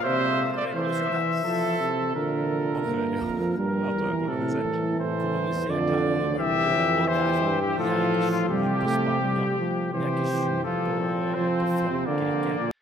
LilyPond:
<<
  \new Staff \with { instrumentName = "Trumpet" } { \time 3/4 \key bes \major \tempo 4 = 85 e''8. r16 e''2 | r2. | r2. | \key f \major e''4 c''8. g'16 a'8. f'16 |
g'2 c''4 | a'4 c''4 d''4 | }
  \new Staff \with { instrumentName = "Trumpet" } { \time 3/4 \key bes \major c''8. d''16 c''8. r16 a'4 | bes'2 bes'4 | a'4 c''4 d''4 | \key f \major g'4 g'4 f'4 |
g'4. r8 g'4 | f'8 c'4. bes4 | }
  \new Staff \with { instrumentName = "Euphonium" } { \clef bass \time 3/4 \key bes \major c8. r16 e8 e8 f8 c8 | d4 bes8. f16 g8. e16 | c8 e4. d4 | \key f \major e2 f4 |
g8 a8 g8 f8 e8 e8 | f4 f8. c16 d8. bes,16 | }
  \new Staff \with { instrumentName = "Bass trombone" } { \clef bass \time 3/4 \key bes \major r2. | bes,4 g,8 f,8 g,8 e,8 | a,4 a,8. e,16 f,8. d,16 | \key f \major c,8 f,8 e,8 g,8 a,4 |
c4. r8 c4 | r2. | }
>>